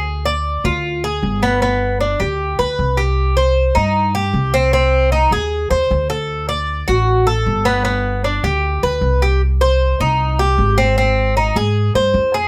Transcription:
X:1
M:4/4
L:1/8
Q:1/4=154
K:Cm
V:1 name="Cuban tres"
A d2 F2 A2 =B, | =B,2 D G2 =B2 G- | G c2 E2 G2 C | C2 E A2 c2 =A- |
=A d2 ^F2 A2 =B, | =B,2 D G2 =B2 G | z c2 E2 G2 C | C2 E A2 c2 A |]
V:2 name="Upright bass" clef=bass
D,,3 D,,3 G,,,2- | G,,,3 D,,2 D,, C,,2- | C,,3 G,,3 C,,2- | C,,3 E,,2 E,, D,,2- |
D,,3 =A,,,3 G,,,2- | G,,,3 D,,2 D,, C,,2- | C,,3 C,,3 A,,,2- | A,,,3 A,,2 G,, F,,2 |]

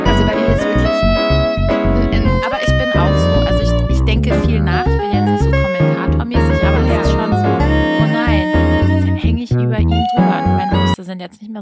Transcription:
X:1
M:4/4
L:1/16
Q:"Swing 16ths" 1/4=110
K:Bbm
V:1 name="Soprano saxophone"
_c2 d2 e2 _f8 z2 | c2 e4 =d8 z2 | [K:Ebm] z2 G B A G A B d4 z2 B d- | d B4 G2 E4- E E4- |
E4 z4 g2 a4 c'2 |]
V:2 name="Grand piano"
[A,_CD_F] z [A,CDF] z [A,CDE]2 z2 [A,CDF]2 z2 [A,CDF]4 | z4 z [=G,B,CE]3 z6 z [F,A,C=D] | [K:Ebm] z8 z2 [F,A,B,D]2 z2 [F,A,B,D] z | [F,A,B,E] z [F,A,B,E] [F,A,B,E]2 z [F,A,B,D]4- [F,A,B,D] z3 [F,A,B,D]2 |
z8 z2 [_F,A,CD]2 z2 [F,A,CD] z |]
V:3 name="Fretless electric bass" clef=bass
G,,,2 z G,,, z _C,, z G,,, z D,, z G,,, z G,,,2 G,,, | F,,, z2 C,, z =D,,2 F,, B,,, B,,, B,,,2 C,,2 D,,2 | [K:Ebm] E,,3 D,, z A,,2 D,,2 z E, z E,, z E,,2 | E,,3 D,, z A,,2 D,,2 z E, z E,, z _F,,2 |
G,,3 _F,, z C,2 F,,2 z G, z G,, z G,,2 |]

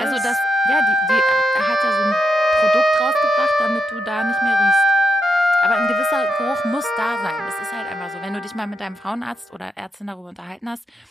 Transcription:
X:1
M:3/4
L:1/16
Q:1/4=57
K:Gm
V:1 name="Oboe"
g4 c2 d2 e4 | d3 z g4 f2 e2 | d2 B2 G4 z4 |]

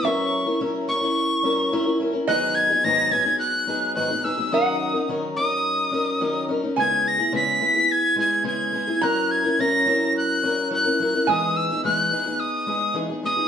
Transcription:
X:1
M:4/4
L:1/16
Q:1/4=107
K:F#mix
V:1 name="Tin whistle"
c'4 z2 c'8 z2 | f'2 g'2 a'2 g'2 f'4 f'2 e'2 | d'4 z2 d'8 z2 | g'2 a'2 b'4 g'2 g'2 g'4 |
f'2 g'2 a'4 f'4 f'4 | d'2 e'2 f'4 d'4 z2 d'2 |]
V:2 name="Resonator guitar played with a steel bar"
e16 | d16 | f12- f2 z2 | g16 |
a16 | g16 |]
V:3 name="Steel-string acoustic guitar"
[F,CEA]3 [CEA] [F,CEA]2 [F,CEA] [CEA]3 [F,CEA]2 [F,CEA] [CEA] [F,CEA] [CEA] | [G,,D,F,B,DG]3 [F,B,DG] [G,,D,F,B,DG]2 [F,B,DG] [F,B,DG]3 [F,B,DG]2 [G,,D,F,B,DG] [F,B,DG] [F,B,DG] [F,B,DG] | [D,F,CDA]3 [CDA] [D,F,CDA]2 [F,CDA]4 [F,CDA]2 [D,F,CDA]2 [F,CDA] [CDA] | [C,G,B,EG]3 [B,EG] [C,G,B,EG]2 [G,B,EG] [B,EG]3 [G,B,EG]2 [C,G,B,EG]2 [G,B,EG] [B,EG] |
[F,CEA]3 [CEA] [F,CEA]2 [F,CEA]4 [F,CEA]2 [F,CEA] [CEA] [F,CEA] [CEA] | [E,G,B,DG]3 [B,DG] [E,G,B,DG]2 [G,B,DG] [B,DG]3 [G,B,DG]2 [E,G,B,DG] [B,DG] [G,B,DG] [B,DG] |]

